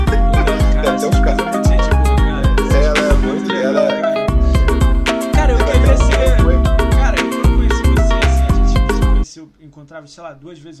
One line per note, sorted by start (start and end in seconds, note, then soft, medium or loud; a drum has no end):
0.07 0.39 F1 loud
0.07 0.23 G#3 medium
0.07 0.24 C4 medium
0.07 0.24 D#4 medium
0.07 0.24 G4 loud
0.07 0.18 A#4 medium
0.07 0.49 F5 medium
0.07 kick loud
0.07 high agogo medium
0.07 shaker medium
0.34 0.44 C5 medium
0.34 kick medium
0.34 shaker medium
0.47 0.63 G#3 medium
0.47 0.63 C4 medium
0.47 0.63 D#4 medium
0.47 0.63 G4 medium
0.47 0.60 A#4 medium
0.47 0.88 D#5 medium
0.47 cross-stick loud
0.47 high agogo medium
0.47 shaker medium
0.60 0.70 C5 medium
0.60 kick medium
0.60 low woodblock medium
0.60 shaker medium
0.86 1.02 G#3 medium
0.86 1.03 C4 medium
0.86 1.03 D#4 medium
0.86 1.03 G4 medium
0.86 0.97 C5 medium
0.86 1.13 F5 medium
0.86 high agogo medium
0.86 shaker medium
1.00 shaker medium
1.12 1.29 G#3 medium
1.12 1.29 C4 medium
1.12 1.29 D#4 medium
1.12 1.29 G4 loud
1.12 1.45 F5 medium
1.12 kick loud
1.12 shaker medium
1.39 1.49 A#4 medium
1.39 cross-stick loud
1.39 high agogo medium
1.39 shaker medium
1.46 1.53 F5 medium
1.52 1.68 G#3 medium
1.52 1.68 C4 medium
1.52 1.68 D#4 medium
1.52 1.68 G4 medium
1.52 1.93 D#5 medium
1.52 shaker medium
1.64 kick loud
1.64 low woodblock medium
1.64 shaker medium
1.79 1.88 A#4 medium
1.79 high agogo medium
1.91 2.19 C2 medium
1.91 3.46 G#5 loud
1.91 cross-stick medium
1.91 shaker soft
2.05 2.15 G#4 medium
2.05 shaker medium
2.18 2.49 F1 loud
2.18 2.34 G#3 medium
2.18 2.34 C4 medium
2.18 2.34 D#4 medium
2.18 2.34 G4 loud
2.18 2.28 A#4 medium
2.18 kick loud
2.18 high agogo medium
2.18 shaker medium
2.44 2.54 C5 medium
2.44 kick medium
2.44 shaker medium
2.58 2.73 G#3 medium
2.58 2.73 C4 medium
2.58 2.73 D#4 medium
2.58 2.74 G4 medium
2.58 2.67 A#4 medium
2.58 cross-stick loud
2.58 high agogo medium
2.58 shaker medium
2.70 2.81 C5 medium
2.70 kick medium
2.70 low woodblock medium
2.70 shaker medium
2.96 3.13 G#3 medium
2.96 3.13 C4 medium
2.96 3.13 D#4 medium
2.96 3.13 G4 medium
2.96 3.07 C5 medium
2.96 clap medium
2.96 open hi-hat medium
2.96 high agogo medium
2.96 shaker medium
3.10 3.21 F1 medium
3.10 cross-stick medium
3.10 shaker medium
3.23 3.39 G#3 medium
3.23 3.39 C4 medium
3.23 3.39 D#4 medium
3.23 3.40 G4 loud
3.50 3.60 A#4 medium
3.63 3.78 G#3 medium
3.63 3.79 C4 medium
3.63 3.79 D#4 medium
3.63 3.79 G4 medium
3.77 4.04 D#5 loud
3.90 3.99 A#4 medium
4.03 5.08 E5 loud
4.16 4.25 G#4 medium
4.28 5.03 C2 loud
4.28 4.45 A#3 medium
4.28 4.45 C4 medium
4.28 4.45 E4 medium
4.28 4.45 G4 loud
4.28 kick loud
4.28 high agogo medium
4.28 shaker medium
4.55 4.69 C5 medium
4.55 kick medium
4.55 shaker medium
4.68 4.84 A#3 medium
4.68 4.84 C4 medium
4.68 4.84 E4 medium
4.68 4.84 G4 medium
4.68 4.78 A#4 medium
4.68 cross-stick loud
4.68 high agogo medium
4.68 shaker medium
4.81 4.91 C5 medium
4.81 kick medium
4.81 low woodblock medium
4.81 shaker medium
5.07 5.24 A#3 medium
5.07 5.24 C4 medium
5.07 5.24 E4 medium
5.07 5.24 G4 medium
5.07 5.21 A#4 medium
5.07 5.35 E5 loud
5.07 clap loud
5.07 high agogo medium
5.07 shaker medium
5.21 5.30 C5 medium
5.21 shaker medium
5.33 5.65 A#1 loud
5.33 5.50 A#3 medium
5.33 5.50 C4 medium
5.33 5.50 E4 medium
5.33 5.50 G4 loud
5.33 5.44 A#4 medium
5.33 5.59 G5 loud
5.33 kick loud
5.33 shaker medium
5.60 5.70 A#4 medium
5.60 5.88 E5 medium
5.60 cross-stick loud
5.60 high agogo medium
5.60 shaker medium
5.73 5.94 C2 medium
5.73 5.89 A#3 medium
5.73 5.89 C4 medium
5.73 5.89 E4 medium
5.73 5.89 G4 medium
5.73 5.83 C5 medium
5.73 shaker medium
5.86 5.99 D#5 loud
5.86 kick medium
5.86 shaker medium
6.00 6.21 A#1 medium
6.00 6.10 A#4 medium
6.00 high agogo medium
6.13 6.23 G4 medium
6.13 6.66 E5 loud
6.13 cross-stick medium
6.13 clap medium
6.13 shaker medium
6.26 6.40 G1 medium
6.26 shaker medium
6.39 7.14 C2 loud
6.39 6.55 A#3 loud
6.39 6.55 C4 medium
6.39 6.55 E4 medium
6.39 6.55 G4 loud
6.39 kick loud
6.39 high agogo medium
6.39 shaker medium
6.65 6.76 C5 medium
6.65 7.94 E5 loud
6.65 kick medium
6.65 shaker medium
6.79 6.94 A#3 medium
6.79 6.94 C4 medium
6.79 6.94 E4 medium
6.79 6.95 G4 medium
6.79 6.92 A#4 medium
6.79 cross-stick loud
6.79 high agogo medium
6.79 shaker medium
6.92 7.02 C5 medium
6.92 kick medium
6.92 low woodblock medium
6.92 shaker medium
7.18 7.34 A#3 medium
7.18 7.34 C4 medium
7.18 7.34 E4 medium
7.18 7.34 G4 medium
7.18 7.28 A#4 medium
7.18 clap medium
7.18 high agogo medium
7.18 shaker medium
7.32 7.41 C5 medium
7.32 shaker medium
7.44 7.76 A#1 medium
7.44 7.60 A#3 medium
7.44 7.60 C4 medium
7.44 7.60 E4 medium
7.44 7.61 G4 loud
7.44 7.54 A#4 medium
7.44 kick loud
7.44 shaker medium
7.71 7.81 A#4 medium
7.71 cross-stick loud
7.71 high agogo medium
7.71 shaker medium
7.84 7.94 C2 medium
7.84 7.99 A#3 medium
7.84 8.00 C4 medium
7.84 8.00 E4 medium
7.84 8.00 G4 medium
7.84 7.94 C5 medium
7.84 shaker medium
7.96 8.25 E5 medium
7.96 kick loud
7.96 cross-stick medium
7.96 shaker medium
8.10 8.20 A#4 medium
8.10 high agogo medium
8.23 8.44 C2 medium
8.23 8.33 G4 medium
8.23 8.99 F5 medium
8.23 cross-stick medium
8.23 clap medium
8.23 shaker medium
8.37 shaker medium
8.49 9.24 F1 loud
8.49 8.66 G#3 loud
8.49 8.66 C4 medium
8.49 8.66 D#4 medium
8.49 8.66 G4 loud
8.49 kick loud
8.49 high agogo medium
8.49 shaker medium
8.76 8.89 C5 medium
8.76 kick loud
8.76 shaker medium
8.89 9.05 G#3 medium
8.89 9.05 C4 medium
8.89 9.05 D#4 medium
8.89 9.05 G4 medium
8.89 8.99 A#4 medium
8.89 cross-stick loud
8.89 high agogo medium
8.89 shaker medium
9.02 9.12 C5 medium
9.02 kick medium
9.02 low woodblock medium
9.02 shaker medium